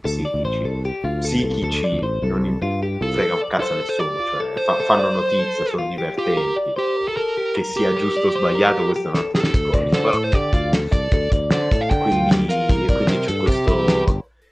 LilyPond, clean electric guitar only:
\new Staff \with { instrumentName = "Clean electric guitar" } { \time 4/4 \key d \minor \tempo 4 = 152 a'8 d''8 c''8 a'8 g'8 f'8 a'4 | a'8 d''8 c''8 a'4 f'8 g'8 f'8 | a'8 d''8 c''8 a'8 g'8 f'8 a'4 | a'8 d''8 c''8 a'4 f'8 g'8 f'8 |
bes'8 d''8 c''8 bes'8 a'8 g'8 bes'4 | bes'8 d''8 c''8 bes'4 g'8 a'8 g'8 | a'8 d''8 c''8 a'8 g'8 f'8 a'4 | a'8 d''8 c''8 a'4 f'8 g'8 f'8 |
bes'8 d''8 c''8 a'8 g'8 e'8 g'4 | }